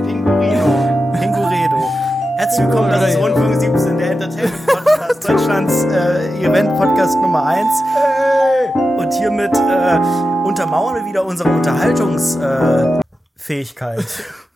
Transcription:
Already playing: grand piano G2 B3 D4 F4 G#4 B4
0.26 grand piano G2 B3 D4 F4 G#4, vibraphone D5
0.48 vibraphone D#5
0.65 grand piano C3 A#3 D4 D#4 G4, vibraphone F5
1.43 vibraphone A5
1.83 vibraphone G5
2.22 vibraphone F5
2.58 grand piano C3 A#3 D4 D#4 F#4
2.65 grand piano G4
2.99 vibraphone D5
3.35 grand piano C3 A#3 D4 D#4 A4, vibraphone C5
3.74 grand piano E3 A#3 D4 F#4 G4
5.28 grand piano D#3 A#3 C#4 G4 A4
5.67 grand piano D#3 A#3 C#4 G4 C5
6.44 grand piano D#3 A#3 C#4 G4 C5, vibraphone D#5
6.66 vibraphone G5
6.82 grand piano C4 D4 D#4 A4, vibraphone A5
6.90 grand piano F4
7.62 vibraphone A5
8.40 vibraphone G5
8.75 grand piano C4 D4 F4 C5, vibraphone F5
9.52 grand piano C4 D4 F4 A4, vibraphone G#5
9.91 grand piano F3 C4 D#4 F4 G#4
11.45 grand piano E3 B3 D4 F#4 G#4
11.84 grand piano E3 B3 D4 F#4 G#4
12.60 grand piano E3 B3 D4 F#4 G#4
12.65 vibraphone C#5
12.84 vibraphone D#5
12.99 grand piano D3 D#3 A#3

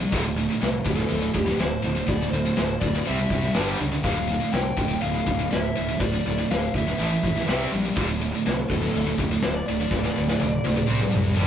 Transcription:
0.00 distorted electric guitar C3 G3
0.12 fingered electric bass D1, distorted electric guitar D2 A2 D3, kick, open hi-hat
0.25 distorted electric guitar D2 A2
0.37 distorted electric guitar D2 A2, open hi-hat
0.50 distorted electric guitar D2 A2
0.61 fingered electric bass C2, distorted electric guitar D2 A2, snare, open hi-hat
0.85 fingered electric bass D1, distorted electric guitar D2 A2, lead electric guitar A4, kick, open hi-hat
0.96 distorted electric guitar D2 A2, snare
1.08 fingered electric bass D1, distorted electric guitar D2 A2, open hi-hat
1.21 distorted electric guitar D2 A2
1.34 fingered electric bass D1, distorted electric guitar D2 A2, kick, open hi-hat
1.39 lead electric guitar G4
1.46 distorted electric guitar D2 A2, snare
1.59 fingered electric bass D1, distorted electric guitar D2 A2, lead electric guitar C5, snare, open hi-hat
1.82 fingered electric bass D1, distorted electric guitar D2 A2, open hi-hat
1.95 distorted electric guitar D2 A2
2.07 fingered electric bass D1, distorted electric guitar D2 A2, lead electric guitar D5, kick, open hi-hat
2.21 distorted electric guitar D2 A2
2.30 fingered electric bass D1, distorted electric guitar D2 A2, lead electric guitar C5, open hi-hat
2.45 distorted electric guitar D2 A2
2.56 fingered electric bass D1, distorted electric guitar D2 A2, snare, open hi-hat
2.80 fingered electric bass D1, distorted electric guitar D2 A2, lead electric guitar D5, kick, open hi-hat
2.94 distorted electric guitar D2 A2, snare
3.05 distorted electric guitar C3 G3 C4, lead electric guitar E5, open hi-hat
3.09 fingered electric bass C2
3.17 distorted electric guitar C3 G3
3.30 fingered electric bass C2, distorted electric guitar C3 G3, kick, open hi-hat
3.42 distorted electric guitar C3 G3
3.54 fingered electric bass G1, distorted electric guitar G2 D3 G3, snare, open hi-hat
3.78 fingered electric bass C#2, distorted electric guitar G2 D3, open hi-hat
3.92 distorted electric guitar G2 D3
4.03 fingered electric bass D1, distorted electric guitar D2 A2 D3, lead electric guitar F5, kick, open hi-hat
4.17 distorted electric guitar D2 A2
4.28 distorted electric guitar D2 A2, open hi-hat
4.40 distorted electric guitar D2 A2
4.52 fingered electric bass C2, distorted electric guitar D2 A2, lead electric guitar G5, snare, open hi-hat
4.77 fingered electric bass D1, distorted electric guitar D2 A2, kick, open hi-hat
4.88 distorted electric guitar D2 A2
5.01 fingered electric bass D1, distorted electric guitar D2 A2, lead electric guitar F5, open hi-hat
5.14 distorted electric guitar D2 A2
5.26 fingered electric bass D1, distorted electric guitar D2 A2, kick, open hi-hat
5.39 distorted electric guitar D2 A2
5.51 fingered electric bass D1, distorted electric guitar D2 A2, lead electric guitar E5, snare, open hi-hat
5.76 fingered electric bass D1, distorted electric guitar D2 A2, open hi-hat
5.88 distorted electric guitar D2 A2
5.99 fingered electric bass D1, distorted electric guitar D2 A2, lead electric guitar D5, kick, open hi-hat
6.14 distorted electric guitar D2 A2
6.25 fingered electric bass D1, distorted electric guitar D2 A2, open hi-hat
6.39 distorted electric guitar D2 A2
6.50 fingered electric bass D1, distorted electric guitar D2 A2, lead electric guitar F5, snare, open hi-hat
6.74 fingered electric bass D1, distorted electric guitar D2 A2, lead electric guitar E5, kick, open hi-hat
6.87 distorted electric guitar D2 A2, snare
6.98 fingered electric bass A1, distorted electric guitar A2 E3 A3, open hi-hat
7.12 distorted electric guitar A2 E3
7.23 fingered electric bass A#1, distorted electric guitar A2 E3, kick, open hi-hat
7.37 distorted electric guitar A2 E3, snare
7.48 fingered electric bass C2, distorted electric guitar C3 G3 C4, snare, open hi-hat
7.72 fingered electric bass A#1, distorted electric guitar C3 G3, open hi-hat
7.85 distorted electric guitar C3 G3
7.96 fingered electric bass D1, distorted electric guitar D2 A2 D3, kick, open hi-hat
8.08 distorted electric guitar D2 A2
8.21 distorted electric guitar D2 A2, open hi-hat
8.35 distorted electric guitar D2 A2
8.46 fingered electric bass C2, distorted electric guitar D2 A2, snare, open hi-hat
8.69 fingered electric bass D1, distorted electric guitar D2 A2, lead electric guitar A4, kick, open hi-hat
8.82 distorted electric guitar D2 A2, snare
8.95 fingered electric bass D1, distorted electric guitar D2 A2, open hi-hat
9.07 distorted electric guitar D2 A2
9.18 fingered electric bass D1, distorted electric guitar D2 A2, kick, open hi-hat
9.31 distorted electric guitar D2 A2
9.42 fingered electric bass D1, distorted electric guitar D2 A2, lead electric guitar C5, snare, open hi-hat
9.54 lead electric guitar D5
9.66 fingered electric bass D1, distorted electric guitar D2 A2, lead electric guitar D5, open hi-hat
9.80 distorted electric guitar D2 A2
9.91 fingered electric bass D1, distorted electric guitar D2 A2, kick, snare
10.03 distorted electric guitar D2 A2, snare
10.16 fingered electric bass D1, distorted electric guitar D2 A2
10.28 distorted electric guitar D2 A2, snare
10.40 fingered electric bass D1, distorted electric guitar D2 A2, high tom
10.64 fingered electric bass D1, distorted electric guitar D2 A2, high tom
10.76 distorted electric guitar D2 A2, mid tom
10.87 fingered electric bass C2, distorted electric guitar C3 G3 C4
11.00 distorted electric guitar C3 G3, mid tom
11.11 distorted electric guitar C3 G3, mid tom
11.15 fingered electric bass C2
11.24 distorted electric guitar C3 G3
11.34 distorted electric guitar G2 D3 G3, mid tom
11.38 fingered electric bass G1, distorted electric guitar G2 G3

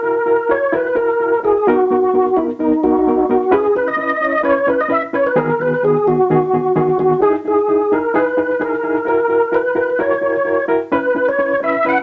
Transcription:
Already playing: tonewheel organ A#4
0.03 reed electric piano E4 F#4 A#4
0.26 reed electric piano E4 F#4 A#4
0.49 reed electric piano E4 F#4 A#4, tonewheel organ C#5
0.72 reed electric piano E4 F#4 A#4, tonewheel organ B4
0.95 reed electric piano E4 F#4 A#4, tonewheel organ A#4
1.20 reed electric piano E4 F#4 A#4
1.43 reed electric piano E4 F#4 A#4, tonewheel organ G#4
1.67 reed electric piano B3 D#4 A#4, tonewheel organ F#4
1.90 reed electric piano B3 D#4 A#4
2.14 reed electric piano B3 D#4 A#4
2.37 reed electric piano B3 D#4 A#4, tonewheel organ E4
2.59 reed electric piano B3 D#4 A#4, tonewheel organ D#4
2.84 reed electric piano B3 D#4 A#4, tonewheel organ F#4
3.07 reed electric piano B3 D#4 A#4
3.29 reed electric piano B3 D#4 A#4
3.51 reed electric piano C#4 E4 B4, tonewheel organ G#4
3.75 reed electric piano C#4 E4 B4, tonewheel organ B4
3.88 tonewheel organ D#5
3.97 reed electric piano C#4 E4 B4
4.21 reed electric piano C#4 E4 C#5
4.43 reed electric piano C#4 E4 B4, tonewheel organ C#5
4.67 reed electric piano C#4 E4 B4, tonewheel organ B4
4.81 tonewheel organ D#5
4.88 reed electric piano C#4 E4 B4, tonewheel organ E5
5.13 reed electric piano C#4 E4 B4, tonewheel organ C#5
5.27 tonewheel organ B4
5.36 reed electric piano D#3 B3 F#4 G#4, tonewheel organ A#4
5.59 reed electric piano D#3 B3 F#4 G#4, tonewheel organ B4
5.82 reed electric piano D#3 B3 F#4 G#4, tonewheel organ G#4
6.06 reed electric piano D#3 B3 F#4 G#4, tonewheel organ F#4
6.30 reed electric piano D#3 B3 F#4 G#4
6.53 reed electric piano D#3 B3 F#4 G#4
6.76 reed electric piano D#3 B3 F#4 G#4
6.99 reed electric piano D#3 B3 F#4 G#4, tonewheel organ F#4
7.22 reed electric piano D#4 E4 G#4, tonewheel organ G#4
7.45 reed electric piano D#4 E4 G#4, tonewheel organ G#4
7.68 reed electric piano D#4 E4 G#4
7.92 reed electric piano D#4 E4 G#4, tonewheel organ A#4
8.14 reed electric piano D#4 E4 G#4, tonewheel organ B4
8.37 reed electric piano D#4 E4 G#4
8.60 reed electric piano D#4 E4 G#4, tonewheel organ A#4
8.83 reed electric piano D#4 E4 G#4
9.05 reed electric piano E4 F#4 A#4, tonewheel organ A#4
9.28 reed electric piano E4 F#4 A#4
9.51 reed electric piano E4 F#4 A#4, tonewheel organ B4
9.75 reed electric piano E4 F#4 A#4
9.99 reed electric piano E4 F#4 A#4, tonewheel organ C#5
10.21 reed electric piano E4 F#4 A#4
10.45 reed electric piano E4 F#4 A#4
10.68 reed electric piano E4 F#4 A#4
10.92 reed electric piano C#4 E4 B4, tonewheel organ B4
11.15 reed electric piano C#4 E4 B4
11.29 tonewheel organ C#5
11.38 reed electric piano C#4 E4 B4
11.61 reed electric piano C#4 E4 B4, tonewheel organ E5
11.85 reed electric piano C#4 E4 B4
11.89 tonewheel organ F#5

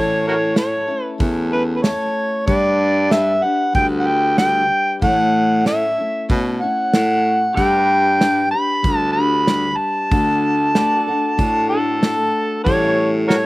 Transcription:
Already playing: steel-string acoustic guitar A2 E3 A3 C#4 E4 A4, baritone saxophone A2, harmonica C#5
0.28 harmonica F#4 A#4 C#5
0.54 steel-string acoustic guitar A3 C#4 E4 A4, harmonica C#5, snare, open hi-hat
0.87 steel-string acoustic guitar A3 C#4 E4 A4
1.03 harmonica B4
1.19 baritone saxophone E2, steel-string acoustic guitar A3 C#4 E4 A4, kick, open hi-hat
1.50 steel-string acoustic guitar A3 C#4 E4 A4, harmonica B4
1.76 harmonica B4
1.83 steel-string acoustic guitar A3 C#4 E4 A4, harmonica C#5, snare, open hi-hat
2.47 baritone saxophone G2, steel-string acoustic guitar G3 D4 G4 B4, harmonica D5, kick, open hi-hat
3.10 steel-string acoustic guitar G3 D4 G4 B4, harmonica E5, snare, open hi-hat
3.42 steel-string acoustic guitar D4 G4 B4, harmonica F#5
3.73 baritone saxophone D2, steel-string acoustic guitar G3 D4 G4 B4, harmonica G5, kick, open hi-hat
3.99 harmonica F#5
4.05 steel-string acoustic guitar D4 G4 B4, harmonica G5
4.37 steel-string acoustic guitar G3 D4 G4 B4, harmonica G5, snare, open hi-hat
5.01 steel-string acoustic guitar A2 E3 A3 C#4 E4 C#5, baritone saxophone A2, harmonica F#5, kick, open hi-hat
5.65 steel-string acoustic guitar A3 C#4 E4 C#5, harmonica E5, snare, open hi-hat
5.97 steel-string acoustic guitar A3 C#4 E4 C#5
6.29 baritone saxophone B2, steel-string acoustic guitar A3 C#4 E4 C#5, kick, open hi-hat
6.61 steel-string acoustic guitar A3 C#4 E4 C#5, harmonica F#5
6.93 baritone saxophone A2, steel-string acoustic guitar A3 C#4 E4 C#5, snare, open hi-hat
7.54 baritone saxophone G2, steel-string acoustic guitar G3 D4 G4, pedal steel guitar G4 A4 D5, harmonica G5, kick, open hi-hat
7.59 steel-string acoustic guitar B4
7.80 pedal steel guitar B4
8.19 steel-string acoustic guitar G3 D4 G4 B4, snare, open hi-hat
8.51 steel-string acoustic guitar D4 G4 B4, harmonica B5
8.83 baritone saxophone D2, steel-string acoustic guitar G3 D4 G4 B4, kick, open hi-hat
8.97 harmonica A5
9.13 steel-string acoustic guitar G4 B4, harmonica B5
9.18 steel-string acoustic guitar D4
9.46 steel-string acoustic guitar G3 D4 G4 B4, snare, open hi-hat
9.76 harmonica A5
10.11 baritone saxophone D2, steel-string acoustic guitar D3 A3 D4 F#4 A4, kick, open hi-hat
10.75 steel-string acoustic guitar A3 D4 F#4 A4, pedal steel guitar G4 B4 D5, snare, open hi-hat
10.96 pedal steel guitar F#4
11.02 pedal steel guitar A4
11.07 steel-string acoustic guitar D4 F#4 A4
11.37 baritone saxophone A2, steel-string acoustic guitar A3 D4 F#4 A4, kick, open hi-hat
11.69 steel-string acoustic guitar F#4 A4, harmonica A4
11.73 steel-string acoustic guitar D4
12.01 steel-string acoustic guitar A3 D4 F#4 A4, snare, open hi-hat
12.64 steel-string acoustic guitar A2 E3 G3 C#4 G4 A4, baritone saxophone A2, pedal steel guitar F#4 A4 D5, harmonica C#5, kick, open hi-hat
12.87 pedal steel guitar E4 C#5
13.28 steel-string acoustic guitar G3 C#4 G4, harmonica F#4 A#4 C#5, snare, open hi-hat
13.33 steel-string acoustic guitar A4

